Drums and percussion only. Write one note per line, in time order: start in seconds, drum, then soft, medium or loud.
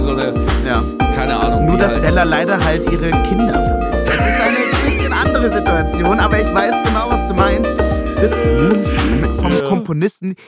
0.09 high agogo medium
0.09 shaker medium
0.21 cross-stick loud
0.21 open hi-hat medium
0.21 shaker loud
0.36 kick medium
0.36 high agogo medium
0.36 shaker soft
0.48 kick loud
0.48 clap loud
0.48 low woodblock medium
0.48 shaker medium
0.63 shaker medium
0.74 open hi-hat medium
0.74 high agogo medium
0.74 shaker medium
0.89 shaker medium
1.01 kick loud
1.01 high agogo medium
1.01 shaker medium
1.16 shaker soft
1.28 open hi-hat medium
1.28 high agogo medium
1.28 shaker loud
1.42 cross-stick loud
1.42 shaker medium
1.54 kick medium
1.54 shaker medium
1.69 high agogo medium
1.69 shaker medium
1.81 cross-stick medium
1.81 open hi-hat medium
1.81 shaker medium
1.95 high agogo medium
1.95 shaker medium
2.07 kick loud
2.07 shaker medium
2.22 high agogo medium
2.22 shaker medium
2.34 cross-stick loud
2.34 open hi-hat medium
2.34 shaker medium
2.48 high agogo medium
2.48 shaker soft
2.60 kick loud
2.60 clap loud
2.60 low woodblock medium
2.60 shaker medium
2.75 shaker medium
2.87 cross-stick loud
2.87 open hi-hat medium
2.87 high agogo medium
2.87 shaker medium
3.02 shaker medium
3.13 kick loud
3.13 high agogo medium
3.13 shaker medium
3.28 shaker medium
3.40 open hi-hat medium
3.40 high agogo medium
3.40 shaker loud
3.54 cross-stick medium
3.54 shaker soft
3.66 kick medium
3.66 shaker medium
3.81 high agogo medium
3.81 shaker medium
3.93 open hi-hat medium
3.93 shaker medium
4.08 cross-stick medium
4.08 high agogo medium
4.08 shaker medium
4.20 kick loud
4.20 shaker medium
4.34 high agogo medium
4.34 shaker medium
4.46 cross-stick loud
4.46 open hi-hat medium
4.46 shaker loud
4.61 high agogo medium
4.61 shaker medium
4.73 kick loud
4.73 clap loud
4.73 low woodblock medium
4.73 shaker medium
4.87 shaker medium
4.99 open hi-hat medium
4.99 high agogo medium
4.99 shaker medium
5.14 shaker medium
5.26 kick loud
5.26 high agogo medium
5.26 shaker medium
5.40 shaker medium
5.52 open hi-hat medium
5.52 high agogo medium
5.52 shaker loud
5.67 cross-stick medium
5.67 shaker medium
5.79 kick medium
5.79 shaker medium
5.94 high agogo medium
5.94 shaker medium
6.05 cross-stick medium
6.05 open hi-hat medium
6.05 shaker medium
6.20 high agogo medium
6.20 shaker medium
6.32 kick loud
6.32 shaker medium
6.47 high agogo medium
6.47 shaker medium
6.58 cross-stick loud
6.58 open hi-hat medium
6.58 shaker loud
6.73 high agogo medium
6.73 shaker soft
6.85 kick loud
6.85 clap loud
6.85 low woodblock medium
6.85 shaker medium
7.00 shaker medium
7.11 cross-stick medium
7.11 open hi-hat medium
7.11 high agogo medium
7.11 shaker medium
7.26 shaker medium
7.38 kick loud
7.38 high agogo medium
7.38 shaker medium
7.53 shaker soft
7.65 open hi-hat medium
7.65 high agogo medium
7.65 shaker loud
7.79 cross-stick loud
7.79 shaker medium
7.91 kick medium
7.91 low woodblock medium
7.91 shaker medium
8.06 high agogo medium
8.06 shaker medium
8.17 open hi-hat medium
8.17 shaker medium
8.32 cross-stick loud
8.32 high agogo medium
8.32 shaker medium
8.44 kick loud
8.44 shaker medium
8.59 high agogo medium
8.59 shaker medium
8.71 cross-stick loud
8.71 open hi-hat medium
8.71 shaker loud
8.85 kick medium
8.85 high agogo medium
8.85 shaker soft
8.97 kick loud
8.97 clap loud
8.97 low woodblock medium
8.97 shaker medium
9.12 shaker medium
9.24 open hi-hat medium
9.24 high agogo medium
9.24 shaker loud
9.39 shaker medium
9.51 shaker medium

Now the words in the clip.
so eine, Ja. Keine Ahnung. Nur, dass halt, Della leider halt ihre Kinder vermisst. Es ist eine bisschen andere Situation, aber ich weiß genau, was du meinst. Das Moon-Theme vom Komponisten